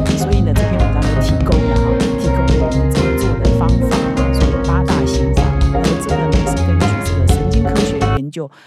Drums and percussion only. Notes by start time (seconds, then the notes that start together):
0.06 snare, clap, closed hi-hat, tambourine
0.31 kick, closed hi-hat, tambourine
0.56 kick, snare, closed hi-hat
0.79 kick, closed hi-hat, tambourine
1.03 snare, clap, tambourine
1.17 high tom
1.27 mid tom, tambourine
1.41 floor tom
1.52 kick, snare, crash, tambourine
1.76 kick, closed hi-hat, tambourine
2.00 snare, clap, closed hi-hat, tambourine
2.24 closed hi-hat, tambourine
2.48 kick, snare, closed hi-hat, tambourine
2.71 closed hi-hat, tambourine
2.96 snare, clap, closed hi-hat, tambourine
3.21 snare, closed hi-hat, tambourine
3.45 kick, snare, closed hi-hat, tambourine
3.69 kick, closed hi-hat, tambourine
3.92 snare, clap, closed hi-hat, tambourine
4.17 closed hi-hat, tambourine
4.40 kick, snare, closed hi-hat
4.64 closed hi-hat, tambourine
4.89 snare, clap, closed hi-hat, tambourine
5.13 snare, closed hi-hat, tambourine
5.37 kick, snare, closed hi-hat, tambourine
5.61 kick, closed hi-hat, tambourine
5.85 snare, clap, closed hi-hat, tambourine
6.09 closed hi-hat
6.32 kick, snare, closed hi-hat
6.57 closed hi-hat, tambourine
6.81 snare, clap, closed hi-hat, tambourine
7.05 closed hi-hat, tambourine
7.29 kick, snare, closed hi-hat, tambourine
7.54 kick, closed hi-hat, tambourine
7.76 snare, clap, closed hi-hat, tambourine
8.01 closed hi-hat, tambourine